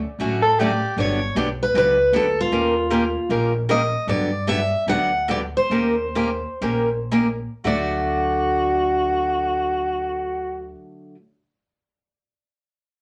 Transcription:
0.00 0.55 D5 medium
0.19 0.81 A1 medium
0.19 0.40 D3 medium
0.19 0.41 F#3 medium
0.19 0.41 A3 medium
0.19 0.41 C#4 medium
0.19 0.41 F#4 medium
0.42 0.60 A4 medium
0.59 0.70 D3 medium
0.59 0.70 F#3 medium
0.59 0.70 A3 medium
0.59 0.70 C#4 medium
0.59 0.70 F#4 medium
0.59 0.97 G4 medium
0.59 0.96 D5 medium
0.97 1.28 G1 medium
0.97 1.18 D3 medium
0.97 1.18 F#3 medium
0.97 1.19 B3 medium
0.97 1.19 D4 medium
0.97 1.19 G4 medium
0.97 1.35 C#5 medium
1.35 1.69 B1 medium
1.35 1.47 D3 medium
1.35 1.47 F#3 medium
1.35 1.47 B3 medium
1.35 1.47 D4 loud
1.35 1.48 G4 medium
1.63 1.77 B4 medium
1.74 2.07 C#2 medium
1.74 1.96 D3 medium
1.74 1.96 F#3 medium
1.74 1.96 B3 medium
1.74 1.96 D4 medium
1.74 1.96 G4 medium
1.74 2.12 B4 medium
2.12 2.46 D2 medium
2.12 2.25 D3 medium
2.12 2.25 F#3 medium
2.12 2.25 B3 medium
2.12 2.25 D4 medium
2.12 2.25 G4 medium
2.12 2.40 A4 medium
2.41 3.52 F4 medium
2.51 3.14 D#2 medium
2.51 2.73 D#3 medium
2.51 2.73 A#3 medium
2.51 2.73 C#4 medium
2.51 2.73 G4 medium
2.51 2.74 A#4 medium
2.90 3.02 D#3 medium
2.90 3.02 A#3 medium
2.90 3.02 C#4 medium
2.90 3.02 G4 medium
2.90 3.02 A#4 medium
3.29 3.92 A#1 medium
3.29 3.51 D#3 medium
3.29 3.51 A#3 medium
3.29 3.51 C#4 medium
3.29 3.51 G4 medium
3.29 3.52 A#4 medium
3.69 3.80 D#3 medium
3.69 3.80 A#3 medium
3.69 3.80 C#4 medium
3.69 3.81 G4 medium
3.69 3.80 A#4 medium
3.69 4.06 D#5 medium
4.07 4.71 G2 medium
4.07 4.29 D3 medium
4.07 4.29 F#3 medium
4.07 4.29 B3 medium
4.07 4.29 D4 medium
4.07 4.29 G4 medium
4.07 4.49 D5 medium
4.47 4.58 D3 medium
4.47 4.59 F#3 medium
4.47 4.59 B3 medium
4.47 4.59 D4 medium
4.47 4.59 G4 medium
4.47 4.85 E5 medium
4.86 5.53 D2 medium
4.86 5.09 D3 medium
4.86 5.09 F#3 medium
4.86 5.09 B3 medium
4.86 5.09 D4 medium
4.86 5.09 G4 medium
4.86 5.30 F#5 loud
5.28 5.40 D3 medium
5.28 5.40 F#3 medium
5.28 5.40 B3 medium
5.28 5.40 D4 medium
5.28 5.40 G4 medium
5.28 5.37 D5 medium
5.57 7.08 C5 medium
5.70 6.43 D#2 medium
5.70 5.94 D#3 medium
5.70 5.94 A#3 medium
5.70 5.95 C#4 medium
5.70 5.95 G4 medium
5.70 5.95 A#4 medium
6.15 6.28 D#3 medium
6.15 6.28 A#3 medium
6.15 6.28 C#4 medium
6.15 6.28 G4 medium
6.15 6.28 A#4 medium
6.61 7.44 A#1 medium
6.61 6.88 D#3 medium
6.61 6.88 A#3 medium
6.61 6.88 C#4 medium
6.61 6.88 G4 medium
6.61 6.88 A#4 medium
7.11 7.26 D#3 medium
7.11 7.26 A#3 medium
7.11 7.26 C#4 medium
7.11 7.26 G4 medium
7.11 7.26 A#4 medium
7.64 10.72 D2 medium
7.64 11.14 D3 medium
7.64 11.15 F#3 medium
7.64 11.15 A3 medium
7.64 10.72 F#4 medium
7.64 11.16 F#4 medium
7.64 10.75 D5 medium

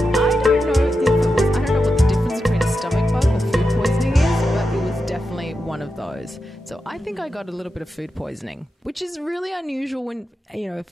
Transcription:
0.00 0.44 A1 medium
0.00 1.99 G2 medium
0.00 0.54 D3 medium
0.00 0.75 A3 medium
0.00 0.43 D4 medium
0.00 0.16 F4 medium
0.00 0.13 A4 medium
0.13 1.05 A4 medium
0.13 0.46 B4 loud
0.13 cross-stick medium
0.13 closed hi-hat medium
0.13 shaker medium
0.31 shaker medium
0.44 0.94 B1 medium
0.44 1.67 D4 medium
0.44 1.40 A4 loud
0.44 cross-stick medium
0.44 closed hi-hat soft
0.44 shaker soft
0.61 shaker soft
0.75 2.05 F3 medium
0.75 kick medium
0.75 closed hi-hat medium
0.75 shaker medium
0.92 shaker soft
1.06 1.31 A1 medium
1.06 1.99 A4 medium
1.06 cross-stick medium
1.06 closed hi-hat soft
1.06 shaker soft
1.22 shaker medium
1.37 1.62 G1 medium
1.37 3.84 B3 medium
1.37 1.52 G4 medium
1.37 cross-stick medium
1.37 closed hi-hat medium
1.37 shaker medium
1.53 shaker medium
1.67 1.93 G1 medium
1.67 2.05 D4 medium
1.67 3.81 A4 medium
1.67 closed hi-hat soft
1.67 shaker soft
1.84 shaker soft
1.99 2.24 A1 loud
1.99 4.10 A2 medium
1.99 2.60 B4 medium
1.99 kick loud
1.99 closed hi-hat medium
1.99 shaker medium
2.13 shaker soft
2.29 2.90 E4 medium
2.29 closed hi-hat soft
2.29 shaker soft
2.45 2.70 A1 medium
2.45 cross-stick medium
2.45 shaker soft
2.60 3.53 B4 medium
2.60 cross-stick medium
2.60 closed hi-hat medium
2.60 shaker medium
2.77 shaker medium
2.91 3.17 A1 medium
2.91 4.21 E4 medium
2.91 closed hi-hat soft
2.91 shaker soft
3.08 shaker soft
3.22 3.48 A2 medium
3.22 4.17 G3 medium
3.22 kick medium
3.22 closed hi-hat medium
3.22 shaker medium
3.40 shaker soft
3.53 3.78 A1 medium
3.53 4.22 B4 medium
3.53 cross-stick medium
3.53 closed hi-hat soft
3.53 shaker soft
3.70 shaker soft
3.85 4.10 A1 medium
3.85 4.19 C4 medium
3.85 cross-stick medium
3.85 closed hi-hat medium
3.85 shaker medium
4.01 shaker medium
4.11 8.17 A2 medium
4.11 8.21 E3 medium
4.16 8.18 A1 medium
4.16 8.23 G3 medium
4.16 8.26 C4 medium
4.16 kick medium
4.16 crash medium
4.22 8.28 E4 medium
4.22 8.31 B4 medium

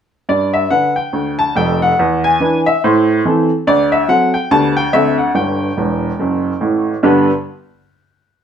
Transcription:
0.29 0.65 G2 medium
0.29 0.50 D5 medium
0.54 0.68 E5 medium
0.70 0.94 D3 soft
0.70 0.94 D4 soft
0.70 0.95 B4 soft
0.70 0.92 F#5 medium
0.96 1.32 G5 medium
1.13 1.49 D2 medium
1.39 1.53 A5 medium
1.55 1.90 F1 medium
1.55 1.89 F2 medium
1.55 1.77 G5 medium
1.82 2.18 F#5 medium
1.99 2.35 E2 medium
2.24 2.60 G#5 medium
2.40 2.64 E3 soft
2.40 2.64 D4 soft
2.40 2.64 B4 soft
2.66 2.81 E5 medium
2.84 3.19 A2 medium
2.84 3.41 C5 medium
3.25 3.48 E3 soft
3.25 3.49 C4 soft
3.25 3.49 A4 medium
3.67 4.03 D2 medium
3.67 3.88 D5 medium
3.92 4.07 E5 medium
4.08 4.32 F#3 soft
4.08 4.32 C4 soft
4.08 4.32 A4 soft
4.08 4.30 F#5 medium
4.34 4.49 G5 medium
4.51 4.87 D2 medium
4.51 4.75 D3 soft
4.51 4.75 B3 soft
4.51 4.76 G4 soft
4.51 4.72 A5 medium
4.77 4.91 G5 medium
4.93 5.29 D2 medium
4.93 5.16 D3 soft
4.93 5.17 C4 soft
4.93 5.17 A4 soft
4.93 5.14 E5 medium
5.18 5.33 F#5 medium
5.34 5.69 G1 medium
5.34 5.68 G2 medium
5.34 6.63 G5 medium
5.77 6.09 E1 medium
5.77 6.09 E2 soft
6.19 6.51 F#1 medium
6.19 6.51 F#2 medium
6.61 6.92 A1 soft
6.61 6.92 A2 medium
7.03 7.29 G2 medium
7.03 7.30 D3 medium
7.03 7.29 B3 medium
7.03 7.30 D4 medium
7.03 7.30 G4 medium
7.03 7.30 B4 medium

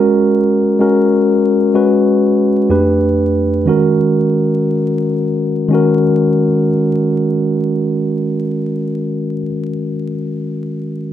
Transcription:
0.00 0.78 G#3 medium
0.00 0.79 C#4 medium
0.00 0.80 F#4 medium
0.00 0.80 A#4 medium
0.79 1.73 G#3 medium
0.79 1.73 C#4 medium
0.79 1.74 F#4 medium
0.79 1.74 A#4 medium
1.74 2.69 G#3 medium
1.74 2.69 C#4 medium
1.74 2.69 F#4 medium
1.74 2.70 B4 medium
2.69 3.67 F2 medium
2.69 3.67 A3 medium
2.69 3.67 D4 medium
2.69 3.67 G4 medium
2.69 3.67 B4 medium
3.66 5.66 D#3 medium
3.66 5.66 G#3 medium
3.66 5.67 C#4 medium
3.66 5.67 F#4 medium
3.66 5.68 A#4 medium
5.68 9.35 D#3 medium
5.68 9.36 G#3 medium
5.68 9.37 C#4 medium
5.73 9.39 F#4 medium
5.73 9.41 A#4 medium

